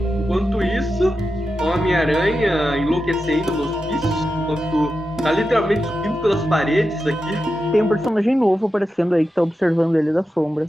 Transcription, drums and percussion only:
0.33 kendang slap soft
0.61 kendang high soft
0.90 kendang slap soft
1.19 kendang low medium
1.47 kendang slap soft
1.76 kendang low medium
2.04 kendang slap soft
2.62 kendang slap soft
3.48 kendang high medium
4.04 kendang high soft
4.04 kendang low medium
4.90 kendang slap soft
5.19 kendang high medium
5.47 kendang slap soft
5.76 kendang low medium
6.05 kendang slap soft
6.34 kendang low medium
6.62 kendang slap soft
7.19 kendang slap soft
8.04 kendang high medium

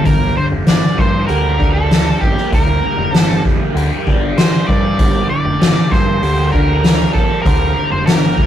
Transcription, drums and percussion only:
0.05 kick medium
0.05 open hi-hat soft
0.67 snare loud
0.67 open hi-hat soft
0.98 kick medium
1.29 open hi-hat soft
1.60 kick medium
1.91 snare medium
1.91 open hi-hat soft
2.22 kick medium
2.37 snare soft
2.53 kick medium
2.53 open hi-hat soft
3.15 snare loud
3.15 open hi-hat medium
3.45 kick medium
3.77 open hi-hat soft
4.07 kick medium
4.38 snare loud
4.38 open hi-hat soft
4.69 kick medium
4.99 kick loud
4.99 open hi-hat soft
5.62 snare loud
5.62 open hi-hat soft
5.92 kick medium
5.92 snare soft
6.23 open hi-hat soft
6.53 kick medium
6.84 snare loud
6.84 open hi-hat soft
7.15 kick medium
7.46 kick medium
7.46 open hi-hat soft
8.07 snare loud
8.07 open hi-hat soft
8.38 kick medium

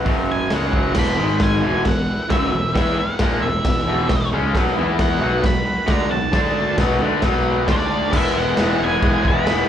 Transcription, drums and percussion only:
0.06 kick loud
0.06 open hi-hat medium
0.50 snare loud
0.50 open hi-hat soft
0.73 kick loud
0.95 kick loud
0.95 snare loud
0.95 crash loud
0.95 crash medium
1.40 kick loud
1.40 snare loud
1.40 crash medium
1.85 kick loud
1.85 snare loud
1.85 crash medium
2.30 kick loud
2.30 snare loud
2.30 crash medium
2.75 kick loud
2.75 snare loud
2.75 crash medium
3.19 kick loud
3.19 snare loud
3.19 crash medium
3.65 kick loud
3.65 snare loud
3.65 crash medium
4.09 kick loud
4.09 snare loud
4.09 crash medium
4.55 kick loud
4.55 snare loud
4.55 crash medium
4.99 kick loud
4.99 snare loud
4.99 crash medium
5.44 kick loud
5.44 snare loud
5.44 crash medium
5.88 kick loud
5.88 snare loud
5.88 crash medium
6.33 kick loud
6.33 snare loud
6.33 crash medium
6.78 kick loud
6.78 snare loud
6.78 crash medium
7.22 kick loud
7.22 snare loud
7.22 crash medium
7.68 kick loud
7.68 snare loud
7.68 crash medium
8.13 kick medium
8.13 crash loud
8.13 crash medium
8.57 snare loud
8.57 crash medium
9.02 kick loud
9.02 crash medium
9.25 kick medium
9.47 snare loud
9.47 crash medium

